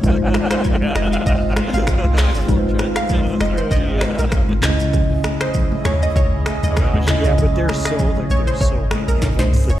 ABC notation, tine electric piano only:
X:1
M:4/4
L:1/8
Q:"Swing 16ths" 1/4=98
K:Ab
V:1 name="Tine electric piano"
[A,EFc]8 | [A,EF_c=c]6- [A,EF_c=c] [D,D_Fe]- | [D,D_Fe]6- [D,DFe] [D,DFe]- | [D,D_Fe]6- [D,DFe] z |]